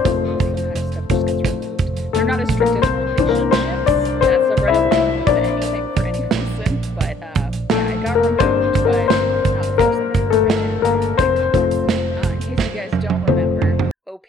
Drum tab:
HH |x-xxxxxxxxxxxxxx|x-xxx-xxx-xxx-xx|x-xxx-xxx-xxxxxx|x-xxx-xxx-xxx-xx|
SD |----------------|----o-------o---|----o-------o---|----o-------o---|
T1 |----------------|----------------|----------------|----------------|
T2 |----------------|----------------|----------------|----------------|
FT |----------------|----------------|----------------|----------------|
BD |o-o---o-o-o---o-|o-o---o-o-o---o-|--o---o-o-o-----|o-o---o-o-o-----|

HH |xxxxx-xx--------|
SD |----o---o-------|
T1 |----------oo----|
T2 |------------o---|
FT |--------------oo|
BD |o-o---o-o-------|